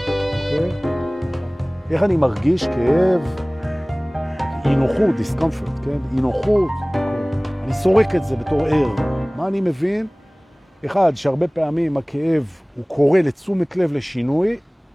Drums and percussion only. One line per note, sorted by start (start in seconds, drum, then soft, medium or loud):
0.07 cajon slap medium
0.20 cajon slap medium
0.33 cajon bass medium
0.58 cajon bass loud
0.70 cajon bass loud
0.83 cajon bass loud
1.09 cajon slap soft
1.22 cajon bass medium
1.34 cajon slap loud
1.60 cajon bass medium
1.86 cajon slap medium
2.11 cajon bass loud
2.36 cajon slap loud
2.61 cajon slap soft
2.87 cajon bass loud
3.12 cajon slap soft
3.25 cajon bass medium
3.37 cajon slap loud
3.63 cajon bass medium
3.89 cajon bass medium
3.89 cajon slap medium
4.14 cajon slap soft
4.39 cajon slap loud
4.65 cajon bass loud
4.90 cajon slap soft
5.16 cajon slap soft
5.29 cajon bass medium
5.41 cajon slap loud
5.66 cajon bass loud
5.92 cajon slap medium
6.18 cajon bass loud
6.43 cajon slap loud
6.68 cajon slap soft
6.94 cajon bass loud
7.20 cajon slap soft
7.32 cajon bass loud
7.45 cajon slap loud
7.58 cajon slap soft
7.70 cajon bass loud
7.96 cajon bass medium
7.96 cajon slap soft
8.22 cajon slap soft
8.47 cajon slap medium
8.60 cajon slap medium
8.72 cajon bass medium
8.85 cajon bass medium
8.97 cajon bass loud
8.97 cajon slap loud